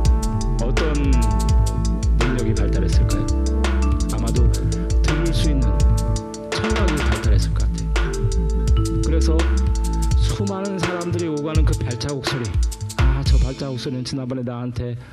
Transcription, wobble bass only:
0.00 0.40 A1 loud
0.41 0.76 E1 loud
0.77 1.30 A1 medium
1.31 1.47 A1 loud
1.49 2.55 A1 loud
2.57 3.27 A1 loud
3.29 3.99 C2 medium
4.00 4.35 A1 loud
4.36 5.43 A1 loud
5.44 5.94 A1 loud
5.94 6.15 G#1 loud
6.70 7.22 C2 loud
7.24 8.30 A1 loud
8.32 8.82 A1 medium
8.82 9.02 G#1 medium
9.03 9.74 C2 loud
9.75 10.10 A1 loud
12.99 13.09 A1 loud
13.26 13.43 A1 loud

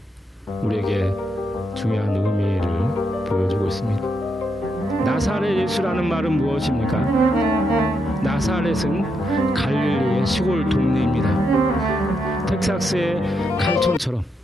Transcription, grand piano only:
0.47 1.52 G2 soft
0.65 0.94 A#3 soft
0.83 1.12 G4 soft
1.01 1.30 D5 soft
1.19 1.47 A#4 soft
1.37 1.55 G4 soft
1.54 2.57 G2 soft
1.73 2.01 C4 soft
1.90 2.19 A4 soft
2.08 2.36 D#5 soft
2.25 2.54 C5 soft
2.43 2.61 A4 soft
2.59 3.64 G2 soft
2.78 3.07 A#3 soft
2.96 3.25 G4 soft
3.13 3.42 D5 soft
3.31 3.60 A#4 soft
3.49 3.68 G4 soft
3.66 4.77 G2 soft
3.85 4.15 C4 soft
4.03 4.34 G4 soft
4.22 4.53 D#5 soft
4.42 4.74 C5 soft
4.62 4.81 G4 soft
4.81 5.54 G2 soft
5.00 5.29 A#3 soft
5.19 5.48 D3 soft
5.37 5.66 D4 soft
5.55 5.90 G2 soft
5.74 5.92 A#3 soft
5.92 6.60 D#2 soft
6.10 6.38 C4 soft
6.28 6.56 D#3 soft
6.45 6.73 D#4 soft
6.62 6.96 D#2 soft
6.80 6.98 C4 soft
6.97 7.68 D#2 medium
7.15 7.44 C#4 soft
7.33 7.62 D#3 soft
7.51 7.80 C#4 soft
7.69 8.05 D#2 soft
7.88 8.06 D#3 soft
8.06 8.79 D2 soft
8.25 8.55 A3 soft
8.44 8.73 A2 soft
8.63 8.93 D4 soft
8.80 9.17 D2 soft
8.99 9.18 A3 soft
9.18 9.90 G2 soft
9.37 9.66 G3 soft
9.55 9.84 D3 soft
9.74 10.03 D4 soft
9.91 10.27 G2 soft
10.10 10.28 G3 soft
10.28 10.99 D#2 soft
10.47 10.75 G3 soft
10.65 10.93 D#3 soft
10.82 11.11 C4 soft
11.00 11.34 D#2 soft
11.17 11.35 G3 soft
11.35 11.69 D#2 medium
11.53 11.68 C#4 soft
11.53 11.69 G4 soft
11.70 12.05 D2 medium
11.89 12.05 D4 soft
11.89 12.05 G4 soft
12.07 12.43 D2 medium
12.25 12.42 D4 soft
12.25 12.42 F#4 soft
12.43 13.17 G2 soft
12.62 12.93 A#3 soft
12.81 13.12 D3 soft
12.99 13.30 D4 soft
13.18 13.56 G2 soft
13.38 13.57 A#3 soft
13.57 13.97 G2 soft
13.76 13.97 A#3 soft

